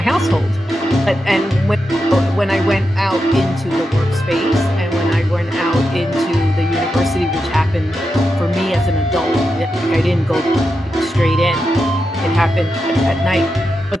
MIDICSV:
0, 0, Header, 1, 5, 480
1, 0, Start_track
1, 0, Tempo, 601805
1, 1202, Time_signature, 4, 2, 24, 8
1, 11131, End_track
2, 0, Start_track
2, 0, Title_t, "Lead electric guitar"
2, 0, Program_c, 0, 29
2, 0, Note_on_c, 0, 70, 92
2, 185, Note_off_c, 0, 70, 0
2, 3136, Note_on_c, 0, 69, 80
2, 3286, Note_off_c, 0, 69, 0
2, 3293, Note_on_c, 0, 72, 82
2, 3467, Note_off_c, 0, 72, 0
2, 3467, Note_on_c, 0, 69, 69
2, 3611, Note_off_c, 0, 69, 0
2, 3625, Note_on_c, 0, 72, 85
2, 3771, Note_off_c, 0, 72, 0
2, 3774, Note_on_c, 0, 67, 86
2, 4025, Note_off_c, 0, 67, 0
2, 4422, Note_on_c, 0, 72, 88
2, 4725, Note_off_c, 0, 72, 0
2, 4757, Note_on_c, 0, 74, 70
2, 4897, Note_off_c, 0, 74, 0
2, 4917, Note_on_c, 0, 82, 85
2, 5057, Note_off_c, 0, 82, 0
2, 5077, Note_on_c, 0, 79, 72
2, 5373, Note_off_c, 0, 79, 0
2, 5395, Note_on_c, 0, 79, 81
2, 5847, Note_off_c, 0, 79, 0
2, 6354, Note_on_c, 0, 74, 80
2, 6651, Note_off_c, 0, 74, 0
2, 6669, Note_on_c, 0, 74, 69
2, 6814, Note_off_c, 0, 74, 0
2, 6836, Note_on_c, 0, 82, 73
2, 6977, Note_off_c, 0, 82, 0
2, 6990, Note_on_c, 0, 77, 69
2, 7290, Note_off_c, 0, 77, 0
2, 7317, Note_on_c, 0, 78, 77
2, 7768, Note_off_c, 0, 78, 0
2, 8910, Note_on_c, 0, 84, 86
2, 9209, Note_off_c, 0, 84, 0
2, 9244, Note_on_c, 0, 81, 63
2, 9381, Note_off_c, 0, 81, 0
2, 9393, Note_on_c, 0, 84, 74
2, 9535, Note_off_c, 0, 84, 0
2, 9553, Note_on_c, 0, 81, 78
2, 9695, Note_off_c, 0, 81, 0
2, 9724, Note_on_c, 0, 79, 77
2, 9860, Note_off_c, 0, 79, 0
2, 9893, Note_on_c, 0, 76, 76
2, 10025, Note_off_c, 0, 76, 0
2, 10041, Note_on_c, 0, 76, 95
2, 10953, Note_off_c, 0, 76, 0
2, 11131, End_track
3, 0, Start_track
3, 0, Title_t, "Tonewheel organ"
3, 0, Program_c, 1, 16
3, 68, Note_on_c, 1, 64, 60
3, 74, Note_on_c, 1, 70, 70
3, 112, Note_off_c, 1, 64, 0
3, 115, Note_off_c, 1, 70, 0
3, 152, Note_on_c, 1, 62, 62
3, 159, Note_on_c, 1, 64, 55
3, 161, Note_on_c, 1, 70, 66
3, 239, Note_off_c, 1, 62, 0
3, 243, Note_off_c, 1, 64, 0
3, 244, Note_off_c, 1, 70, 0
3, 545, Note_on_c, 1, 64, 77
3, 557, Note_on_c, 1, 70, 89
3, 591, Note_off_c, 1, 64, 0
3, 597, Note_off_c, 1, 70, 0
3, 643, Note_on_c, 1, 62, 74
3, 645, Note_on_c, 1, 64, 65
3, 652, Note_on_c, 1, 70, 76
3, 725, Note_off_c, 1, 62, 0
3, 726, Note_off_c, 1, 64, 0
3, 730, Note_off_c, 1, 70, 0
3, 1028, Note_on_c, 1, 62, 80
3, 1034, Note_on_c, 1, 64, 73
3, 1037, Note_on_c, 1, 67, 83
3, 1115, Note_off_c, 1, 62, 0
3, 1118, Note_off_c, 1, 64, 0
3, 1119, Note_off_c, 1, 67, 0
3, 1508, Note_on_c, 1, 64, 87
3, 1515, Note_on_c, 1, 70, 97
3, 1553, Note_off_c, 1, 64, 0
3, 1556, Note_off_c, 1, 70, 0
3, 1602, Note_on_c, 1, 62, 81
3, 1605, Note_on_c, 1, 64, 66
3, 1608, Note_on_c, 1, 70, 79
3, 1685, Note_off_c, 1, 62, 0
3, 1686, Note_off_c, 1, 64, 0
3, 1688, Note_off_c, 1, 70, 0
3, 1989, Note_on_c, 1, 64, 77
3, 1999, Note_on_c, 1, 70, 84
3, 2034, Note_off_c, 1, 64, 0
3, 2038, Note_off_c, 1, 70, 0
3, 2076, Note_on_c, 1, 62, 77
3, 2083, Note_on_c, 1, 64, 66
3, 2087, Note_on_c, 1, 70, 83
3, 2162, Note_off_c, 1, 62, 0
3, 2166, Note_off_c, 1, 64, 0
3, 2167, Note_off_c, 1, 70, 0
3, 2478, Note_on_c, 1, 64, 78
3, 2488, Note_on_c, 1, 70, 84
3, 2518, Note_off_c, 1, 64, 0
3, 2523, Note_off_c, 1, 70, 0
3, 2554, Note_on_c, 1, 62, 73
3, 2560, Note_on_c, 1, 64, 71
3, 2565, Note_on_c, 1, 70, 80
3, 2641, Note_off_c, 1, 62, 0
3, 2644, Note_off_c, 1, 64, 0
3, 2647, Note_off_c, 1, 70, 0
3, 2946, Note_on_c, 1, 62, 74
3, 2948, Note_on_c, 1, 64, 69
3, 2957, Note_on_c, 1, 70, 90
3, 3035, Note_off_c, 1, 62, 0
3, 3036, Note_off_c, 1, 64, 0
3, 3040, Note_off_c, 1, 70, 0
3, 3431, Note_on_c, 1, 64, 75
3, 3442, Note_on_c, 1, 70, 78
3, 3475, Note_off_c, 1, 64, 0
3, 3481, Note_off_c, 1, 70, 0
3, 3514, Note_on_c, 1, 62, 66
3, 3520, Note_on_c, 1, 64, 62
3, 3530, Note_on_c, 1, 70, 70
3, 3602, Note_off_c, 1, 62, 0
3, 3605, Note_off_c, 1, 64, 0
3, 3610, Note_off_c, 1, 70, 0
3, 3913, Note_on_c, 1, 64, 65
3, 3926, Note_on_c, 1, 70, 76
3, 3956, Note_off_c, 1, 64, 0
3, 3963, Note_off_c, 1, 70, 0
3, 3996, Note_on_c, 1, 62, 64
3, 4003, Note_on_c, 1, 64, 55
3, 4011, Note_on_c, 1, 70, 70
3, 4083, Note_off_c, 1, 62, 0
3, 4087, Note_off_c, 1, 64, 0
3, 4091, Note_off_c, 1, 70, 0
3, 4392, Note_on_c, 1, 64, 66
3, 4406, Note_on_c, 1, 70, 65
3, 4436, Note_off_c, 1, 64, 0
3, 4444, Note_off_c, 1, 70, 0
3, 4476, Note_on_c, 1, 62, 57
3, 4480, Note_on_c, 1, 64, 54
3, 4484, Note_on_c, 1, 70, 64
3, 4563, Note_off_c, 1, 62, 0
3, 4566, Note_off_c, 1, 64, 0
3, 4567, Note_off_c, 1, 70, 0
3, 4872, Note_on_c, 1, 62, 68
3, 4881, Note_on_c, 1, 64, 63
3, 4884, Note_on_c, 1, 70, 79
3, 4959, Note_off_c, 1, 62, 0
3, 4964, Note_off_c, 1, 64, 0
3, 4965, Note_off_c, 1, 70, 0
3, 5353, Note_on_c, 1, 69, 69
3, 5365, Note_on_c, 1, 71, 77
3, 5397, Note_off_c, 1, 69, 0
3, 5403, Note_off_c, 1, 71, 0
3, 5435, Note_on_c, 1, 65, 65
3, 5442, Note_on_c, 1, 69, 59
3, 5445, Note_on_c, 1, 71, 67
3, 5523, Note_off_c, 1, 65, 0
3, 5527, Note_off_c, 1, 69, 0
3, 5528, Note_off_c, 1, 71, 0
3, 5832, Note_on_c, 1, 69, 61
3, 5843, Note_on_c, 1, 71, 63
3, 5877, Note_off_c, 1, 69, 0
3, 5883, Note_off_c, 1, 71, 0
3, 5926, Note_on_c, 1, 65, 64
3, 5930, Note_on_c, 1, 69, 60
3, 5933, Note_on_c, 1, 71, 67
3, 6009, Note_off_c, 1, 65, 0
3, 6011, Note_off_c, 1, 69, 0
3, 6012, Note_off_c, 1, 71, 0
3, 6315, Note_on_c, 1, 69, 62
3, 6326, Note_on_c, 1, 71, 67
3, 6358, Note_off_c, 1, 69, 0
3, 6364, Note_off_c, 1, 71, 0
3, 6399, Note_on_c, 1, 65, 54
3, 6408, Note_on_c, 1, 69, 49
3, 6413, Note_on_c, 1, 71, 64
3, 6486, Note_off_c, 1, 65, 0
3, 6490, Note_off_c, 1, 69, 0
3, 6493, Note_off_c, 1, 71, 0
3, 6795, Note_on_c, 1, 65, 66
3, 6802, Note_on_c, 1, 69, 56
3, 6807, Note_on_c, 1, 71, 74
3, 6882, Note_off_c, 1, 65, 0
3, 6884, Note_off_c, 1, 69, 0
3, 6887, Note_off_c, 1, 71, 0
3, 7271, Note_on_c, 1, 66, 64
3, 7279, Note_on_c, 1, 72, 78
3, 7317, Note_off_c, 1, 66, 0
3, 7320, Note_off_c, 1, 72, 0
3, 7367, Note_on_c, 1, 64, 65
3, 7370, Note_on_c, 1, 66, 54
3, 7374, Note_on_c, 1, 72, 65
3, 7450, Note_off_c, 1, 64, 0
3, 7451, Note_off_c, 1, 66, 0
3, 7453, Note_off_c, 1, 72, 0
3, 7755, Note_on_c, 1, 66, 62
3, 7761, Note_on_c, 1, 72, 74
3, 7799, Note_off_c, 1, 66, 0
3, 7802, Note_off_c, 1, 72, 0
3, 7829, Note_on_c, 1, 64, 55
3, 7838, Note_on_c, 1, 66, 61
3, 7841, Note_on_c, 1, 72, 64
3, 7921, Note_off_c, 1, 64, 0
3, 7925, Note_off_c, 1, 66, 0
3, 7927, Note_off_c, 1, 72, 0
3, 8231, Note_on_c, 1, 66, 83
3, 8242, Note_on_c, 1, 72, 84
3, 8277, Note_off_c, 1, 66, 0
3, 8282, Note_off_c, 1, 72, 0
3, 8324, Note_on_c, 1, 64, 70
3, 8330, Note_on_c, 1, 66, 65
3, 8334, Note_on_c, 1, 72, 71
3, 8408, Note_off_c, 1, 64, 0
3, 8411, Note_off_c, 1, 66, 0
3, 8413, Note_off_c, 1, 72, 0
3, 8713, Note_on_c, 1, 64, 86
3, 8720, Note_on_c, 1, 66, 72
3, 8726, Note_on_c, 1, 72, 87
3, 8800, Note_off_c, 1, 64, 0
3, 8803, Note_off_c, 1, 66, 0
3, 8806, Note_off_c, 1, 72, 0
3, 9188, Note_on_c, 1, 70, 69
3, 9199, Note_on_c, 1, 74, 79
3, 9235, Note_off_c, 1, 70, 0
3, 9240, Note_off_c, 1, 74, 0
3, 9284, Note_on_c, 1, 64, 61
3, 9288, Note_on_c, 1, 70, 59
3, 9295, Note_on_c, 1, 74, 73
3, 9367, Note_off_c, 1, 64, 0
3, 9369, Note_off_c, 1, 70, 0
3, 9373, Note_off_c, 1, 74, 0
3, 9674, Note_on_c, 1, 70, 62
3, 9685, Note_on_c, 1, 74, 62
3, 9717, Note_off_c, 1, 70, 0
3, 9723, Note_off_c, 1, 74, 0
3, 9752, Note_on_c, 1, 64, 60
3, 9756, Note_on_c, 1, 70, 57
3, 9763, Note_on_c, 1, 72, 67
3, 9841, Note_off_c, 1, 64, 0
3, 9843, Note_off_c, 1, 70, 0
3, 9847, Note_off_c, 1, 72, 0
3, 10141, Note_on_c, 1, 70, 62
3, 10154, Note_on_c, 1, 76, 77
3, 10191, Note_off_c, 1, 70, 0
3, 10197, Note_off_c, 1, 76, 0
3, 10232, Note_on_c, 1, 64, 60
3, 10233, Note_on_c, 1, 70, 53
3, 10243, Note_on_c, 1, 74, 66
3, 10321, Note_off_c, 1, 64, 0
3, 10322, Note_off_c, 1, 70, 0
3, 10326, Note_off_c, 1, 74, 0
3, 10625, Note_on_c, 1, 64, 65
3, 10633, Note_on_c, 1, 70, 64
3, 10636, Note_on_c, 1, 74, 74
3, 10714, Note_off_c, 1, 64, 0
3, 10718, Note_off_c, 1, 70, 0
3, 10720, Note_off_c, 1, 74, 0
3, 11101, Note_on_c, 1, 69, 94
3, 11131, Note_off_c, 1, 69, 0
3, 11131, End_track
4, 0, Start_track
4, 0, Title_t, "Fingered electric bass"
4, 0, Program_c, 2, 33
4, 65, Note_on_c, 2, 43, 71
4, 174, Note_off_c, 2, 43, 0
4, 241, Note_on_c, 2, 45, 70
4, 544, Note_off_c, 2, 45, 0
4, 723, Note_on_c, 2, 48, 76
4, 1026, Note_off_c, 2, 48, 0
4, 1203, Note_on_c, 2, 36, 76
4, 1506, Note_off_c, 2, 36, 0
4, 1681, Note_on_c, 2, 43, 83
4, 1877, Note_off_c, 2, 43, 0
4, 1984, Note_on_c, 2, 43, 66
4, 2094, Note_off_c, 2, 43, 0
4, 2161, Note_on_c, 2, 45, 78
4, 2465, Note_off_c, 2, 45, 0
4, 2648, Note_on_c, 2, 48, 85
4, 2950, Note_off_c, 2, 48, 0
4, 3127, Note_on_c, 2, 36, 81
4, 3429, Note_off_c, 2, 36, 0
4, 3607, Note_on_c, 2, 43, 85
4, 3802, Note_off_c, 2, 43, 0
4, 3920, Note_on_c, 2, 43, 72
4, 4026, Note_off_c, 2, 43, 0
4, 4086, Note_on_c, 2, 45, 77
4, 4389, Note_off_c, 2, 45, 0
4, 4571, Note_on_c, 2, 48, 75
4, 4872, Note_off_c, 2, 48, 0
4, 5053, Note_on_c, 2, 31, 87
4, 5354, Note_off_c, 2, 31, 0
4, 5533, Note_on_c, 2, 38, 84
4, 5726, Note_off_c, 2, 38, 0
4, 5840, Note_on_c, 2, 38, 71
4, 5947, Note_off_c, 2, 38, 0
4, 6014, Note_on_c, 2, 40, 85
4, 6315, Note_off_c, 2, 40, 0
4, 6492, Note_on_c, 2, 43, 75
4, 6793, Note_off_c, 2, 43, 0
4, 6971, Note_on_c, 2, 38, 79
4, 7273, Note_off_c, 2, 38, 0
4, 7448, Note_on_c, 2, 45, 82
4, 7643, Note_off_c, 2, 45, 0
4, 7756, Note_on_c, 2, 45, 69
4, 7864, Note_off_c, 2, 45, 0
4, 7929, Note_on_c, 2, 47, 80
4, 8231, Note_off_c, 2, 47, 0
4, 8408, Note_on_c, 2, 38, 85
4, 8711, Note_off_c, 2, 38, 0
4, 8891, Note_on_c, 2, 36, 88
4, 9192, Note_off_c, 2, 36, 0
4, 9372, Note_on_c, 2, 43, 81
4, 9565, Note_off_c, 2, 43, 0
4, 9680, Note_on_c, 2, 43, 76
4, 9786, Note_off_c, 2, 43, 0
4, 9848, Note_on_c, 2, 45, 88
4, 10150, Note_off_c, 2, 45, 0
4, 10329, Note_on_c, 2, 30, 84
4, 10630, Note_off_c, 2, 30, 0
4, 10810, Note_on_c, 2, 31, 80
4, 11110, Note_off_c, 2, 31, 0
4, 11131, End_track
5, 0, Start_track
5, 0, Title_t, "Drums"
5, 74, Note_on_c, 9, 51, 60
5, 85, Note_on_c, 9, 38, 34
5, 154, Note_off_c, 9, 51, 0
5, 164, Note_off_c, 9, 38, 0
5, 243, Note_on_c, 9, 36, 76
5, 244, Note_on_c, 9, 51, 77
5, 322, Note_off_c, 9, 36, 0
5, 324, Note_off_c, 9, 51, 0
5, 553, Note_on_c, 9, 51, 55
5, 564, Note_on_c, 9, 38, 32
5, 633, Note_off_c, 9, 51, 0
5, 643, Note_off_c, 9, 38, 0
5, 724, Note_on_c, 9, 36, 70
5, 724, Note_on_c, 9, 51, 78
5, 734, Note_on_c, 9, 38, 94
5, 804, Note_off_c, 9, 36, 0
5, 804, Note_off_c, 9, 51, 0
5, 814, Note_off_c, 9, 38, 0
5, 1036, Note_on_c, 9, 51, 60
5, 1046, Note_on_c, 9, 38, 32
5, 1116, Note_off_c, 9, 51, 0
5, 1126, Note_off_c, 9, 38, 0
5, 1202, Note_on_c, 9, 51, 77
5, 1203, Note_on_c, 9, 36, 78
5, 1282, Note_off_c, 9, 51, 0
5, 1283, Note_off_c, 9, 36, 0
5, 1513, Note_on_c, 9, 51, 62
5, 1523, Note_on_c, 9, 38, 32
5, 1592, Note_off_c, 9, 51, 0
5, 1603, Note_off_c, 9, 38, 0
5, 1681, Note_on_c, 9, 51, 76
5, 1683, Note_on_c, 9, 36, 80
5, 1691, Note_on_c, 9, 38, 99
5, 1761, Note_off_c, 9, 51, 0
5, 1763, Note_off_c, 9, 36, 0
5, 1771, Note_off_c, 9, 38, 0
5, 1992, Note_on_c, 9, 51, 63
5, 2003, Note_on_c, 9, 38, 30
5, 2072, Note_off_c, 9, 51, 0
5, 2083, Note_off_c, 9, 38, 0
5, 2163, Note_on_c, 9, 36, 78
5, 2163, Note_on_c, 9, 51, 70
5, 2243, Note_off_c, 9, 36, 0
5, 2243, Note_off_c, 9, 51, 0
5, 2474, Note_on_c, 9, 51, 52
5, 2485, Note_on_c, 9, 38, 32
5, 2554, Note_off_c, 9, 51, 0
5, 2564, Note_off_c, 9, 38, 0
5, 2645, Note_on_c, 9, 36, 72
5, 2648, Note_on_c, 9, 51, 66
5, 2659, Note_on_c, 9, 38, 85
5, 2725, Note_off_c, 9, 36, 0
5, 2728, Note_off_c, 9, 51, 0
5, 2739, Note_off_c, 9, 38, 0
5, 2958, Note_on_c, 9, 51, 56
5, 2968, Note_on_c, 9, 38, 33
5, 3038, Note_off_c, 9, 51, 0
5, 3048, Note_off_c, 9, 38, 0
5, 3125, Note_on_c, 9, 51, 69
5, 3126, Note_on_c, 9, 36, 74
5, 3135, Note_on_c, 9, 38, 29
5, 3205, Note_off_c, 9, 36, 0
5, 3205, Note_off_c, 9, 51, 0
5, 3215, Note_off_c, 9, 38, 0
5, 3437, Note_on_c, 9, 51, 54
5, 3447, Note_on_c, 9, 38, 34
5, 3517, Note_off_c, 9, 51, 0
5, 3527, Note_off_c, 9, 38, 0
5, 3607, Note_on_c, 9, 36, 76
5, 3609, Note_on_c, 9, 51, 73
5, 3619, Note_on_c, 9, 38, 90
5, 3687, Note_off_c, 9, 36, 0
5, 3689, Note_off_c, 9, 51, 0
5, 3699, Note_off_c, 9, 38, 0
5, 3920, Note_on_c, 9, 51, 57
5, 3931, Note_on_c, 9, 38, 35
5, 4000, Note_off_c, 9, 51, 0
5, 4010, Note_off_c, 9, 38, 0
5, 4084, Note_on_c, 9, 51, 81
5, 4087, Note_on_c, 9, 36, 82
5, 4164, Note_off_c, 9, 51, 0
5, 4167, Note_off_c, 9, 36, 0
5, 4400, Note_on_c, 9, 51, 57
5, 4410, Note_on_c, 9, 38, 30
5, 4480, Note_off_c, 9, 51, 0
5, 4490, Note_off_c, 9, 38, 0
5, 4571, Note_on_c, 9, 36, 74
5, 4572, Note_on_c, 9, 51, 70
5, 4582, Note_on_c, 9, 38, 91
5, 4650, Note_off_c, 9, 36, 0
5, 4652, Note_off_c, 9, 51, 0
5, 4662, Note_off_c, 9, 38, 0
5, 4885, Note_on_c, 9, 51, 61
5, 4895, Note_on_c, 9, 38, 34
5, 4964, Note_off_c, 9, 51, 0
5, 4975, Note_off_c, 9, 38, 0
5, 5052, Note_on_c, 9, 36, 78
5, 5052, Note_on_c, 9, 51, 75
5, 5132, Note_off_c, 9, 36, 0
5, 5132, Note_off_c, 9, 51, 0
5, 5364, Note_on_c, 9, 51, 58
5, 5374, Note_on_c, 9, 38, 31
5, 5443, Note_off_c, 9, 51, 0
5, 5454, Note_off_c, 9, 38, 0
5, 5533, Note_on_c, 9, 51, 75
5, 5534, Note_on_c, 9, 36, 75
5, 5544, Note_on_c, 9, 38, 94
5, 5613, Note_off_c, 9, 36, 0
5, 5613, Note_off_c, 9, 51, 0
5, 5624, Note_off_c, 9, 38, 0
5, 5847, Note_on_c, 9, 51, 62
5, 5857, Note_on_c, 9, 38, 30
5, 5927, Note_off_c, 9, 51, 0
5, 5937, Note_off_c, 9, 38, 0
5, 6014, Note_on_c, 9, 36, 83
5, 6014, Note_on_c, 9, 51, 84
5, 6094, Note_off_c, 9, 36, 0
5, 6094, Note_off_c, 9, 51, 0
5, 6328, Note_on_c, 9, 51, 60
5, 6338, Note_on_c, 9, 38, 31
5, 6407, Note_off_c, 9, 51, 0
5, 6418, Note_off_c, 9, 38, 0
5, 6494, Note_on_c, 9, 36, 71
5, 6495, Note_on_c, 9, 51, 68
5, 6505, Note_on_c, 9, 38, 100
5, 6573, Note_off_c, 9, 36, 0
5, 6574, Note_off_c, 9, 51, 0
5, 6585, Note_off_c, 9, 38, 0
5, 6805, Note_on_c, 9, 51, 58
5, 6815, Note_on_c, 9, 38, 31
5, 6885, Note_off_c, 9, 51, 0
5, 6895, Note_off_c, 9, 38, 0
5, 6970, Note_on_c, 9, 51, 71
5, 6972, Note_on_c, 9, 36, 74
5, 7050, Note_off_c, 9, 51, 0
5, 7052, Note_off_c, 9, 36, 0
5, 7281, Note_on_c, 9, 51, 51
5, 7291, Note_on_c, 9, 38, 32
5, 7361, Note_off_c, 9, 51, 0
5, 7371, Note_off_c, 9, 38, 0
5, 7450, Note_on_c, 9, 36, 77
5, 7451, Note_on_c, 9, 51, 64
5, 7462, Note_on_c, 9, 38, 97
5, 7530, Note_off_c, 9, 36, 0
5, 7531, Note_off_c, 9, 51, 0
5, 7541, Note_off_c, 9, 38, 0
5, 7764, Note_on_c, 9, 51, 51
5, 7774, Note_on_c, 9, 38, 31
5, 7843, Note_off_c, 9, 51, 0
5, 7854, Note_off_c, 9, 38, 0
5, 7930, Note_on_c, 9, 36, 85
5, 7933, Note_on_c, 9, 51, 75
5, 7943, Note_on_c, 9, 38, 31
5, 8010, Note_off_c, 9, 36, 0
5, 8012, Note_off_c, 9, 51, 0
5, 8023, Note_off_c, 9, 38, 0
5, 8241, Note_on_c, 9, 51, 50
5, 8252, Note_on_c, 9, 38, 32
5, 8321, Note_off_c, 9, 51, 0
5, 8331, Note_off_c, 9, 38, 0
5, 8410, Note_on_c, 9, 36, 68
5, 8411, Note_on_c, 9, 51, 67
5, 8421, Note_on_c, 9, 38, 92
5, 8489, Note_off_c, 9, 36, 0
5, 8490, Note_off_c, 9, 51, 0
5, 8501, Note_off_c, 9, 38, 0
5, 8720, Note_on_c, 9, 51, 60
5, 8730, Note_on_c, 9, 38, 33
5, 8800, Note_off_c, 9, 51, 0
5, 8810, Note_off_c, 9, 38, 0
5, 8890, Note_on_c, 9, 36, 83
5, 8892, Note_on_c, 9, 51, 77
5, 8970, Note_off_c, 9, 36, 0
5, 8972, Note_off_c, 9, 51, 0
5, 9204, Note_on_c, 9, 51, 59
5, 9214, Note_on_c, 9, 38, 30
5, 9283, Note_off_c, 9, 51, 0
5, 9294, Note_off_c, 9, 38, 0
5, 9371, Note_on_c, 9, 36, 81
5, 9374, Note_on_c, 9, 51, 78
5, 9384, Note_on_c, 9, 38, 104
5, 9451, Note_off_c, 9, 36, 0
5, 9454, Note_off_c, 9, 51, 0
5, 9464, Note_off_c, 9, 38, 0
5, 9684, Note_on_c, 9, 51, 59
5, 9695, Note_on_c, 9, 38, 35
5, 9764, Note_off_c, 9, 51, 0
5, 9775, Note_off_c, 9, 38, 0
5, 9849, Note_on_c, 9, 36, 79
5, 9851, Note_on_c, 9, 51, 80
5, 9929, Note_off_c, 9, 36, 0
5, 9931, Note_off_c, 9, 51, 0
5, 10162, Note_on_c, 9, 51, 55
5, 10172, Note_on_c, 9, 38, 32
5, 10241, Note_off_c, 9, 51, 0
5, 10252, Note_off_c, 9, 38, 0
5, 10329, Note_on_c, 9, 36, 68
5, 10331, Note_on_c, 9, 51, 82
5, 10341, Note_on_c, 9, 38, 95
5, 10409, Note_off_c, 9, 36, 0
5, 10410, Note_off_c, 9, 51, 0
5, 10421, Note_off_c, 9, 38, 0
5, 10635, Note_on_c, 9, 51, 61
5, 10645, Note_on_c, 9, 38, 33
5, 10715, Note_off_c, 9, 51, 0
5, 10725, Note_off_c, 9, 38, 0
5, 10807, Note_on_c, 9, 51, 75
5, 10808, Note_on_c, 9, 36, 74
5, 10886, Note_off_c, 9, 51, 0
5, 10887, Note_off_c, 9, 36, 0
5, 11131, End_track
0, 0, End_of_file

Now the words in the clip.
household. Mm. But and when when I went out into the workspace and when I went out into the university, which happened for me as an adult, like I didn't go straight in, it happened at, at night. But